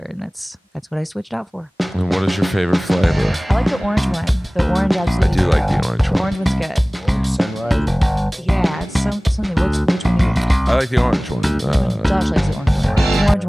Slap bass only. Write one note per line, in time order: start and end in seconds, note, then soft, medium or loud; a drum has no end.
3.04 3.29 G1 medium
3.51 3.63 A#1 medium
3.82 muted slap bass stroke soft
3.97 4.10 C2 medium
4.44 muted slap bass stroke soft
4.59 4.85 D2 medium
5.07 5.19 A#1 medium
5.22 5.35 G1 medium
5.38 5.50 F1 medium
5.52 5.78 G1 medium
6.00 6.12 F1 medium
6.31 muted slap bass stroke soft
6.45 6.59 C2 medium
7.08 7.34 C2 medium
7.71 7.84 D2 medium
7.87 7.99 F1 medium
8.02 8.27 G1 loud
8.49 8.61 A#1 medium
8.80 muted slap bass stroke soft
8.95 9.08 C2 medium
9.42 muted slap bass stroke soft
9.57 9.82 D2 medium
10.05 10.17 A#1 medium
10.19 10.33 A1 medium
10.36 10.50 A#1 medium
10.50 10.76 C2 loud
10.97 11.09 A#1 medium
11.29 muted slap bass stroke soft
11.44 11.57 D2 medium
12.05 12.30 D2 medium
12.36 12.50 G1 medium
12.67 12.81 G1 medium
12.83 12.95 F1 medium
12.97 13.23 G1 loud
13.28 13.34 G1 loud